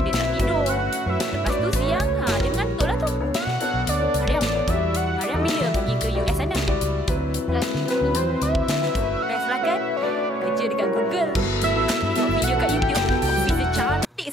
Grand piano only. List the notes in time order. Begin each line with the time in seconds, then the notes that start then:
Already playing: F#3 C4 E4 B4 D5
0.25 F#3 C4 E4 B4
0.39 A3 C#4 F#4 B4
1.06 A3 C#4 F#4 B4
1.46 A3 C#4 F#4 B4
1.86 A3 C#4 F#4 B4
2.27 G3 E4 F#4 A#4
2.40 G3 E4 F#4 A#4
2.80 B3 D4 A4 C#5
3.20 B3 D4 A4 C#5
3.60 B3 D4 A4 C#5
4.01 B3 D4 A4 C#5
4.54 B3 D4 A4 C#5
4.68 F#3 E4 F#4 D5
4.74 G3
5.34 G3 E4 F#4 A4
5.74 G3 E4 F#4 D5
6.15 G3 E4 F#4 D5
6.67 G3 E4 F#4 D5
7.08 F#3 C4 E4 B4
7.48 F#3 C4 E4 B4
7.88 F#3 C4 E4 B4
8.28 F#3 C4 E4 B4
8.81 F#3 C4 E4 B4
8.94 A3 C#4 F#4 A#4
9.02 B4
9.61 A3 C#4 F#4 B4
10.01 A3 C#4 F#4 B4
10.41 A3 C#4 F#4 B4
10.81 G3 E4 F#4 A#4
10.95 G3 E4 F#4 A#4
11.35 F#3 B3 E4 A4
11.75 F#3 B3 E4 A4
12.15 F#3 B3 E4 A4
12.55 F#3 B3 E4 A4
12.95 F#3 B3 E4 G4
13.03 A4
13.48 F#3 D4 E4 A4
13.89 F#3 D4 E4 A4